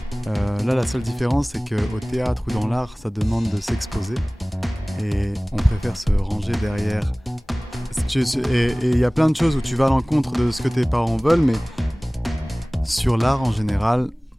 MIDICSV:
0, 0, Header, 1, 3, 480
1, 0, Start_track
1, 0, Tempo, 476190
1, 1317, Time_signature, 4, 2, 24, 8
1, 13968, End_track
2, 0, Start_track
2, 0, Title_t, "Fingered electric bass"
2, 0, Program_c, 0, 33
2, 115, Note_on_c, 0, 47, 86
2, 213, Note_off_c, 0, 47, 0
2, 356, Note_on_c, 0, 35, 84
2, 454, Note_off_c, 0, 35, 0
2, 595, Note_on_c, 0, 47, 85
2, 693, Note_off_c, 0, 47, 0
2, 716, Note_on_c, 0, 47, 93
2, 814, Note_off_c, 0, 47, 0
2, 836, Note_on_c, 0, 35, 82
2, 1031, Note_off_c, 0, 35, 0
2, 1076, Note_on_c, 0, 47, 94
2, 1174, Note_off_c, 0, 47, 0
2, 1316, Note_on_c, 0, 35, 96
2, 1414, Note_off_c, 0, 35, 0
2, 1556, Note_on_c, 0, 47, 91
2, 1654, Note_off_c, 0, 47, 0
2, 1796, Note_on_c, 0, 35, 91
2, 1894, Note_off_c, 0, 35, 0
2, 2035, Note_on_c, 0, 47, 85
2, 2133, Note_off_c, 0, 47, 0
2, 2275, Note_on_c, 0, 35, 96
2, 2373, Note_off_c, 0, 35, 0
2, 2516, Note_on_c, 0, 47, 97
2, 2614, Note_off_c, 0, 47, 0
2, 2637, Note_on_c, 0, 47, 100
2, 2735, Note_off_c, 0, 47, 0
2, 3237, Note_on_c, 0, 30, 98
2, 3334, Note_off_c, 0, 30, 0
2, 3478, Note_on_c, 0, 42, 91
2, 3575, Note_off_c, 0, 42, 0
2, 3717, Note_on_c, 0, 30, 92
2, 3814, Note_off_c, 0, 30, 0
2, 3959, Note_on_c, 0, 42, 85
2, 4055, Note_off_c, 0, 42, 0
2, 4196, Note_on_c, 0, 30, 87
2, 4294, Note_off_c, 0, 30, 0
2, 4439, Note_on_c, 0, 42, 89
2, 4535, Note_off_c, 0, 42, 0
2, 4557, Note_on_c, 0, 42, 98
2, 4654, Note_off_c, 0, 42, 0
2, 4677, Note_on_c, 0, 30, 86
2, 4872, Note_off_c, 0, 30, 0
2, 4916, Note_on_c, 0, 42, 98
2, 5014, Note_off_c, 0, 42, 0
2, 5156, Note_on_c, 0, 30, 100
2, 5254, Note_off_c, 0, 30, 0
2, 5398, Note_on_c, 0, 42, 92
2, 5495, Note_off_c, 0, 42, 0
2, 5636, Note_on_c, 0, 30, 94
2, 5734, Note_off_c, 0, 30, 0
2, 5874, Note_on_c, 0, 42, 89
2, 5973, Note_off_c, 0, 42, 0
2, 6115, Note_on_c, 0, 30, 93
2, 6213, Note_off_c, 0, 30, 0
2, 6357, Note_on_c, 0, 42, 106
2, 6455, Note_off_c, 0, 42, 0
2, 6477, Note_on_c, 0, 42, 88
2, 6574, Note_off_c, 0, 42, 0
2, 6596, Note_on_c, 0, 30, 84
2, 6694, Note_off_c, 0, 30, 0
2, 6836, Note_on_c, 0, 42, 99
2, 7031, Note_off_c, 0, 42, 0
2, 7075, Note_on_c, 0, 35, 102
2, 7173, Note_off_c, 0, 35, 0
2, 7315, Note_on_c, 0, 47, 90
2, 7413, Note_off_c, 0, 47, 0
2, 7555, Note_on_c, 0, 35, 94
2, 7654, Note_off_c, 0, 35, 0
2, 7797, Note_on_c, 0, 47, 89
2, 7894, Note_off_c, 0, 47, 0
2, 8035, Note_on_c, 0, 35, 90
2, 8134, Note_off_c, 0, 35, 0
2, 8277, Note_on_c, 0, 47, 87
2, 8374, Note_off_c, 0, 47, 0
2, 8396, Note_on_c, 0, 47, 96
2, 8494, Note_off_c, 0, 47, 0
2, 8516, Note_on_c, 0, 35, 85
2, 8711, Note_off_c, 0, 35, 0
2, 8755, Note_on_c, 0, 47, 97
2, 8853, Note_off_c, 0, 47, 0
2, 8997, Note_on_c, 0, 35, 96
2, 9094, Note_off_c, 0, 35, 0
2, 9236, Note_on_c, 0, 47, 92
2, 9334, Note_off_c, 0, 47, 0
2, 9475, Note_on_c, 0, 35, 95
2, 9574, Note_off_c, 0, 35, 0
2, 9715, Note_on_c, 0, 47, 87
2, 9813, Note_off_c, 0, 47, 0
2, 9956, Note_on_c, 0, 35, 91
2, 10054, Note_off_c, 0, 35, 0
2, 10195, Note_on_c, 0, 47, 103
2, 10294, Note_off_c, 0, 47, 0
2, 10315, Note_on_c, 0, 47, 86
2, 10413, Note_off_c, 0, 47, 0
2, 10436, Note_on_c, 0, 35, 80
2, 10534, Note_off_c, 0, 35, 0
2, 10675, Note_on_c, 0, 47, 94
2, 10871, Note_off_c, 0, 47, 0
2, 10915, Note_on_c, 0, 39, 98
2, 11013, Note_off_c, 0, 39, 0
2, 11155, Note_on_c, 0, 34, 90
2, 11253, Note_off_c, 0, 34, 0
2, 11396, Note_on_c, 0, 39, 96
2, 11494, Note_off_c, 0, 39, 0
2, 11636, Note_on_c, 0, 34, 86
2, 11734, Note_off_c, 0, 34, 0
2, 11876, Note_on_c, 0, 39, 87
2, 11974, Note_off_c, 0, 39, 0
2, 12115, Note_on_c, 0, 34, 89
2, 12213, Note_off_c, 0, 34, 0
2, 12235, Note_on_c, 0, 34, 96
2, 12333, Note_off_c, 0, 34, 0
2, 12356, Note_on_c, 0, 39, 86
2, 12551, Note_off_c, 0, 39, 0
2, 12594, Note_on_c, 0, 34, 101
2, 12693, Note_off_c, 0, 34, 0
2, 12837, Note_on_c, 0, 39, 101
2, 12934, Note_off_c, 0, 39, 0
2, 13074, Note_on_c, 0, 34, 92
2, 13173, Note_off_c, 0, 34, 0
2, 13317, Note_on_c, 0, 39, 95
2, 13415, Note_off_c, 0, 39, 0
2, 13557, Note_on_c, 0, 34, 88
2, 13655, Note_off_c, 0, 34, 0
2, 13797, Note_on_c, 0, 39, 88
2, 13895, Note_off_c, 0, 39, 0
2, 13968, End_track
3, 0, Start_track
3, 0, Title_t, "Drums"
3, 116, Note_on_c, 9, 46, 107
3, 217, Note_off_c, 9, 46, 0
3, 236, Note_on_c, 9, 42, 54
3, 337, Note_off_c, 9, 42, 0
3, 356, Note_on_c, 9, 36, 106
3, 358, Note_on_c, 9, 38, 56
3, 358, Note_on_c, 9, 42, 52
3, 457, Note_off_c, 9, 36, 0
3, 459, Note_off_c, 9, 38, 0
3, 459, Note_off_c, 9, 42, 0
3, 477, Note_on_c, 9, 42, 26
3, 578, Note_off_c, 9, 42, 0
3, 596, Note_on_c, 9, 46, 105
3, 697, Note_off_c, 9, 46, 0
3, 715, Note_on_c, 9, 42, 53
3, 816, Note_off_c, 9, 42, 0
3, 835, Note_on_c, 9, 38, 109
3, 835, Note_on_c, 9, 42, 51
3, 836, Note_on_c, 9, 36, 112
3, 936, Note_off_c, 9, 38, 0
3, 936, Note_off_c, 9, 42, 0
3, 937, Note_off_c, 9, 36, 0
3, 956, Note_on_c, 9, 42, 26
3, 1057, Note_off_c, 9, 42, 0
3, 1076, Note_on_c, 9, 46, 105
3, 1177, Note_off_c, 9, 46, 0
3, 1196, Note_on_c, 9, 42, 53
3, 1297, Note_off_c, 9, 42, 0
3, 1316, Note_on_c, 9, 36, 110
3, 1316, Note_on_c, 9, 42, 54
3, 1417, Note_off_c, 9, 36, 0
3, 1417, Note_off_c, 9, 42, 0
3, 1436, Note_on_c, 9, 42, 27
3, 1537, Note_off_c, 9, 42, 0
3, 1555, Note_on_c, 9, 46, 109
3, 1656, Note_off_c, 9, 46, 0
3, 1675, Note_on_c, 9, 42, 52
3, 1776, Note_off_c, 9, 42, 0
3, 1796, Note_on_c, 9, 36, 115
3, 1796, Note_on_c, 9, 38, 114
3, 1796, Note_on_c, 9, 42, 53
3, 1897, Note_off_c, 9, 36, 0
3, 1897, Note_off_c, 9, 38, 0
3, 1897, Note_off_c, 9, 42, 0
3, 1915, Note_on_c, 9, 42, 27
3, 2016, Note_off_c, 9, 42, 0
3, 2035, Note_on_c, 9, 46, 108
3, 2135, Note_off_c, 9, 46, 0
3, 2155, Note_on_c, 9, 42, 54
3, 2256, Note_off_c, 9, 42, 0
3, 2274, Note_on_c, 9, 42, 52
3, 2276, Note_on_c, 9, 36, 110
3, 2375, Note_off_c, 9, 42, 0
3, 2377, Note_off_c, 9, 36, 0
3, 2396, Note_on_c, 9, 42, 27
3, 2496, Note_off_c, 9, 42, 0
3, 2515, Note_on_c, 9, 38, 56
3, 2515, Note_on_c, 9, 46, 106
3, 2616, Note_off_c, 9, 38, 0
3, 2616, Note_off_c, 9, 46, 0
3, 2636, Note_on_c, 9, 42, 53
3, 2737, Note_off_c, 9, 42, 0
3, 3237, Note_on_c, 9, 36, 117
3, 3237, Note_on_c, 9, 42, 55
3, 3237, Note_on_c, 9, 49, 102
3, 3337, Note_off_c, 9, 36, 0
3, 3338, Note_off_c, 9, 42, 0
3, 3338, Note_off_c, 9, 49, 0
3, 3358, Note_on_c, 9, 42, 28
3, 3459, Note_off_c, 9, 42, 0
3, 3477, Note_on_c, 9, 46, 103
3, 3578, Note_off_c, 9, 46, 0
3, 3597, Note_on_c, 9, 42, 54
3, 3698, Note_off_c, 9, 42, 0
3, 3717, Note_on_c, 9, 36, 123
3, 3717, Note_on_c, 9, 38, 117
3, 3717, Note_on_c, 9, 39, 95
3, 3717, Note_on_c, 9, 42, 57
3, 3817, Note_off_c, 9, 36, 0
3, 3818, Note_off_c, 9, 38, 0
3, 3818, Note_off_c, 9, 39, 0
3, 3818, Note_off_c, 9, 42, 0
3, 3837, Note_on_c, 9, 42, 27
3, 3938, Note_off_c, 9, 42, 0
3, 3956, Note_on_c, 9, 39, 55
3, 3956, Note_on_c, 9, 46, 107
3, 4057, Note_off_c, 9, 39, 0
3, 4057, Note_off_c, 9, 46, 0
3, 4076, Note_on_c, 9, 42, 54
3, 4177, Note_off_c, 9, 42, 0
3, 4196, Note_on_c, 9, 38, 60
3, 4196, Note_on_c, 9, 42, 55
3, 4197, Note_on_c, 9, 36, 119
3, 4297, Note_off_c, 9, 38, 0
3, 4297, Note_off_c, 9, 42, 0
3, 4298, Note_off_c, 9, 36, 0
3, 4317, Note_on_c, 9, 42, 27
3, 4418, Note_off_c, 9, 42, 0
3, 4436, Note_on_c, 9, 46, 107
3, 4537, Note_off_c, 9, 46, 0
3, 4556, Note_on_c, 9, 42, 57
3, 4657, Note_off_c, 9, 42, 0
3, 4674, Note_on_c, 9, 38, 114
3, 4674, Note_on_c, 9, 39, 92
3, 4674, Note_on_c, 9, 42, 52
3, 4677, Note_on_c, 9, 36, 121
3, 4775, Note_off_c, 9, 38, 0
3, 4775, Note_off_c, 9, 39, 0
3, 4775, Note_off_c, 9, 42, 0
3, 4778, Note_off_c, 9, 36, 0
3, 4796, Note_on_c, 9, 42, 28
3, 4896, Note_off_c, 9, 42, 0
3, 4916, Note_on_c, 9, 46, 108
3, 5016, Note_off_c, 9, 46, 0
3, 5035, Note_on_c, 9, 42, 55
3, 5136, Note_off_c, 9, 42, 0
3, 5155, Note_on_c, 9, 42, 55
3, 5157, Note_on_c, 9, 36, 122
3, 5256, Note_off_c, 9, 42, 0
3, 5258, Note_off_c, 9, 36, 0
3, 5276, Note_on_c, 9, 42, 28
3, 5377, Note_off_c, 9, 42, 0
3, 5396, Note_on_c, 9, 46, 103
3, 5497, Note_off_c, 9, 46, 0
3, 5516, Note_on_c, 9, 42, 53
3, 5617, Note_off_c, 9, 42, 0
3, 5636, Note_on_c, 9, 36, 127
3, 5636, Note_on_c, 9, 38, 124
3, 5636, Note_on_c, 9, 39, 94
3, 5636, Note_on_c, 9, 42, 53
3, 5737, Note_off_c, 9, 36, 0
3, 5737, Note_off_c, 9, 38, 0
3, 5737, Note_off_c, 9, 39, 0
3, 5737, Note_off_c, 9, 42, 0
3, 5756, Note_on_c, 9, 42, 27
3, 5857, Note_off_c, 9, 42, 0
3, 5875, Note_on_c, 9, 46, 103
3, 5976, Note_off_c, 9, 46, 0
3, 5996, Note_on_c, 9, 42, 56
3, 6097, Note_off_c, 9, 42, 0
3, 6116, Note_on_c, 9, 36, 123
3, 6116, Note_on_c, 9, 42, 53
3, 6216, Note_off_c, 9, 42, 0
3, 6217, Note_off_c, 9, 36, 0
3, 6235, Note_on_c, 9, 42, 27
3, 6336, Note_off_c, 9, 42, 0
3, 6355, Note_on_c, 9, 46, 98
3, 6456, Note_off_c, 9, 46, 0
3, 6476, Note_on_c, 9, 42, 54
3, 6577, Note_off_c, 9, 42, 0
3, 6596, Note_on_c, 9, 36, 127
3, 6596, Note_on_c, 9, 38, 119
3, 6596, Note_on_c, 9, 39, 91
3, 6596, Note_on_c, 9, 42, 52
3, 6696, Note_off_c, 9, 36, 0
3, 6697, Note_off_c, 9, 38, 0
3, 6697, Note_off_c, 9, 39, 0
3, 6697, Note_off_c, 9, 42, 0
3, 6717, Note_on_c, 9, 42, 27
3, 6818, Note_off_c, 9, 42, 0
3, 6837, Note_on_c, 9, 46, 102
3, 6937, Note_off_c, 9, 46, 0
3, 6957, Note_on_c, 9, 42, 52
3, 7058, Note_off_c, 9, 42, 0
3, 7076, Note_on_c, 9, 36, 123
3, 7077, Note_on_c, 9, 42, 53
3, 7176, Note_off_c, 9, 36, 0
3, 7178, Note_off_c, 9, 42, 0
3, 7197, Note_on_c, 9, 42, 26
3, 7298, Note_off_c, 9, 42, 0
3, 7317, Note_on_c, 9, 46, 104
3, 7417, Note_off_c, 9, 46, 0
3, 7438, Note_on_c, 9, 42, 51
3, 7539, Note_off_c, 9, 42, 0
3, 7556, Note_on_c, 9, 36, 126
3, 7557, Note_on_c, 9, 38, 125
3, 7557, Note_on_c, 9, 39, 93
3, 7557, Note_on_c, 9, 42, 52
3, 7657, Note_off_c, 9, 36, 0
3, 7658, Note_off_c, 9, 38, 0
3, 7658, Note_off_c, 9, 39, 0
3, 7658, Note_off_c, 9, 42, 0
3, 7677, Note_on_c, 9, 42, 26
3, 7778, Note_off_c, 9, 42, 0
3, 7797, Note_on_c, 9, 39, 54
3, 7797, Note_on_c, 9, 46, 106
3, 7898, Note_off_c, 9, 39, 0
3, 7898, Note_off_c, 9, 46, 0
3, 7917, Note_on_c, 9, 42, 53
3, 8018, Note_off_c, 9, 42, 0
3, 8036, Note_on_c, 9, 36, 123
3, 8037, Note_on_c, 9, 38, 64
3, 8037, Note_on_c, 9, 42, 52
3, 8137, Note_off_c, 9, 36, 0
3, 8138, Note_off_c, 9, 38, 0
3, 8138, Note_off_c, 9, 42, 0
3, 8157, Note_on_c, 9, 42, 26
3, 8258, Note_off_c, 9, 42, 0
3, 8278, Note_on_c, 9, 46, 101
3, 8379, Note_off_c, 9, 46, 0
3, 8398, Note_on_c, 9, 42, 53
3, 8499, Note_off_c, 9, 42, 0
3, 8516, Note_on_c, 9, 36, 127
3, 8517, Note_on_c, 9, 38, 124
3, 8517, Note_on_c, 9, 39, 93
3, 8517, Note_on_c, 9, 42, 50
3, 8617, Note_off_c, 9, 36, 0
3, 8618, Note_off_c, 9, 38, 0
3, 8618, Note_off_c, 9, 39, 0
3, 8618, Note_off_c, 9, 42, 0
3, 8637, Note_on_c, 9, 42, 26
3, 8738, Note_off_c, 9, 42, 0
3, 8757, Note_on_c, 9, 46, 102
3, 8858, Note_off_c, 9, 46, 0
3, 8877, Note_on_c, 9, 42, 51
3, 8977, Note_off_c, 9, 42, 0
3, 8996, Note_on_c, 9, 36, 126
3, 8997, Note_on_c, 9, 42, 50
3, 9097, Note_off_c, 9, 36, 0
3, 9098, Note_off_c, 9, 42, 0
3, 9118, Note_on_c, 9, 42, 25
3, 9219, Note_off_c, 9, 42, 0
3, 9237, Note_on_c, 9, 46, 105
3, 9338, Note_off_c, 9, 46, 0
3, 9358, Note_on_c, 9, 42, 51
3, 9459, Note_off_c, 9, 42, 0
3, 9476, Note_on_c, 9, 36, 124
3, 9478, Note_on_c, 9, 38, 125
3, 9478, Note_on_c, 9, 39, 88
3, 9478, Note_on_c, 9, 42, 51
3, 9577, Note_off_c, 9, 36, 0
3, 9579, Note_off_c, 9, 38, 0
3, 9579, Note_off_c, 9, 39, 0
3, 9579, Note_off_c, 9, 42, 0
3, 9598, Note_on_c, 9, 42, 26
3, 9699, Note_off_c, 9, 42, 0
3, 9718, Note_on_c, 9, 46, 101
3, 9818, Note_off_c, 9, 46, 0
3, 9838, Note_on_c, 9, 42, 52
3, 9939, Note_off_c, 9, 42, 0
3, 9956, Note_on_c, 9, 36, 122
3, 9958, Note_on_c, 9, 42, 50
3, 10057, Note_off_c, 9, 36, 0
3, 10059, Note_off_c, 9, 42, 0
3, 10078, Note_on_c, 9, 42, 25
3, 10179, Note_off_c, 9, 42, 0
3, 10197, Note_on_c, 9, 46, 99
3, 10298, Note_off_c, 9, 46, 0
3, 10317, Note_on_c, 9, 42, 51
3, 10418, Note_off_c, 9, 42, 0
3, 10436, Note_on_c, 9, 36, 125
3, 10437, Note_on_c, 9, 38, 121
3, 10437, Note_on_c, 9, 39, 88
3, 10437, Note_on_c, 9, 42, 48
3, 10537, Note_off_c, 9, 36, 0
3, 10538, Note_off_c, 9, 38, 0
3, 10538, Note_off_c, 9, 39, 0
3, 10538, Note_off_c, 9, 42, 0
3, 10558, Note_on_c, 9, 42, 26
3, 10659, Note_off_c, 9, 42, 0
3, 10677, Note_on_c, 9, 46, 101
3, 10778, Note_off_c, 9, 46, 0
3, 10797, Note_on_c, 9, 42, 50
3, 10897, Note_off_c, 9, 42, 0
3, 10916, Note_on_c, 9, 36, 121
3, 10918, Note_on_c, 9, 42, 52
3, 11017, Note_off_c, 9, 36, 0
3, 11019, Note_off_c, 9, 42, 0
3, 11038, Note_on_c, 9, 42, 26
3, 11139, Note_off_c, 9, 42, 0
3, 11158, Note_on_c, 9, 46, 106
3, 11259, Note_off_c, 9, 46, 0
3, 11278, Note_on_c, 9, 42, 50
3, 11379, Note_off_c, 9, 42, 0
3, 11396, Note_on_c, 9, 36, 121
3, 11398, Note_on_c, 9, 38, 121
3, 11398, Note_on_c, 9, 39, 86
3, 11398, Note_on_c, 9, 42, 51
3, 11497, Note_off_c, 9, 36, 0
3, 11499, Note_off_c, 9, 38, 0
3, 11499, Note_off_c, 9, 39, 0
3, 11499, Note_off_c, 9, 42, 0
3, 11518, Note_on_c, 9, 42, 26
3, 11619, Note_off_c, 9, 42, 0
3, 11637, Note_on_c, 9, 39, 52
3, 11637, Note_on_c, 9, 46, 109
3, 11738, Note_off_c, 9, 39, 0
3, 11738, Note_off_c, 9, 46, 0
3, 11757, Note_on_c, 9, 42, 53
3, 11857, Note_off_c, 9, 42, 0
3, 11876, Note_on_c, 9, 36, 122
3, 11876, Note_on_c, 9, 38, 60
3, 11876, Note_on_c, 9, 42, 50
3, 11977, Note_off_c, 9, 36, 0
3, 11977, Note_off_c, 9, 38, 0
3, 11977, Note_off_c, 9, 42, 0
3, 11998, Note_on_c, 9, 42, 26
3, 12099, Note_off_c, 9, 42, 0
3, 12117, Note_on_c, 9, 46, 107
3, 12218, Note_off_c, 9, 46, 0
3, 12238, Note_on_c, 9, 42, 51
3, 12339, Note_off_c, 9, 42, 0
3, 12357, Note_on_c, 9, 36, 122
3, 12357, Note_on_c, 9, 38, 116
3, 12357, Note_on_c, 9, 39, 83
3, 12357, Note_on_c, 9, 42, 49
3, 12457, Note_off_c, 9, 36, 0
3, 12458, Note_off_c, 9, 38, 0
3, 12458, Note_off_c, 9, 39, 0
3, 12458, Note_off_c, 9, 42, 0
3, 12478, Note_on_c, 9, 42, 26
3, 12578, Note_off_c, 9, 42, 0
3, 12596, Note_on_c, 9, 46, 106
3, 12697, Note_off_c, 9, 46, 0
3, 12718, Note_on_c, 9, 42, 50
3, 12819, Note_off_c, 9, 42, 0
3, 12837, Note_on_c, 9, 36, 114
3, 12837, Note_on_c, 9, 42, 53
3, 12938, Note_off_c, 9, 36, 0
3, 12938, Note_off_c, 9, 42, 0
3, 12957, Note_on_c, 9, 42, 26
3, 13058, Note_off_c, 9, 42, 0
3, 13077, Note_on_c, 9, 46, 115
3, 13177, Note_off_c, 9, 46, 0
3, 13198, Note_on_c, 9, 42, 51
3, 13298, Note_off_c, 9, 42, 0
3, 13317, Note_on_c, 9, 36, 116
3, 13318, Note_on_c, 9, 38, 113
3, 13318, Note_on_c, 9, 39, 87
3, 13318, Note_on_c, 9, 42, 52
3, 13418, Note_off_c, 9, 36, 0
3, 13418, Note_off_c, 9, 38, 0
3, 13418, Note_off_c, 9, 39, 0
3, 13418, Note_off_c, 9, 42, 0
3, 13438, Note_on_c, 9, 42, 26
3, 13538, Note_off_c, 9, 42, 0
3, 13557, Note_on_c, 9, 46, 114
3, 13658, Note_off_c, 9, 46, 0
3, 13677, Note_on_c, 9, 42, 55
3, 13778, Note_off_c, 9, 42, 0
3, 13797, Note_on_c, 9, 42, 54
3, 13798, Note_on_c, 9, 36, 114
3, 13898, Note_off_c, 9, 36, 0
3, 13898, Note_off_c, 9, 42, 0
3, 13918, Note_on_c, 9, 42, 26
3, 13968, Note_off_c, 9, 42, 0
3, 13968, End_track
0, 0, End_of_file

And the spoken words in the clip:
Euh, là, la seule différence, c'est qu'au théâtre ou dans l'art, ça demande de s'exposer. Et on préfère se ranger derrière Et il y a plein de choses où tu vas à l'encontre de ce que tes parents veulent, mais sur l'art en général,